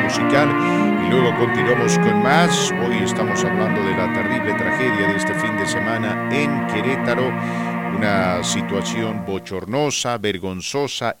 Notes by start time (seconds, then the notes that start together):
Already playing: A#2 C4 D#4
0.13 A#2 D4 F4
0.34 D3
0.56 F3
0.75 G#3
0.93 F3 A#3
1.16 D3
1.35 A#2 F#4
1.57 D3
1.78 F3 G#4
2.01 G#3
2.23 F3 F#3
2.46 D3
2.68 F#2 A#2 F#4
2.93 A#2
3.16 D#3
3.41 F#3
3.66 D#3 A#3 D#4
3.92 A#2
4.18 F#2 G#3
4.47 A#2
4.75 D#3 F#3
5.04 F#3
5.35 D#3
5.66 A#2
5.94 A#2 F3
5.99 A#3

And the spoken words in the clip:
musical y luego continuamos con más. Hoy estamos hablando de la terrible tragedia de este fin de semana en Querétaro una situación bochornosa, vergonzosa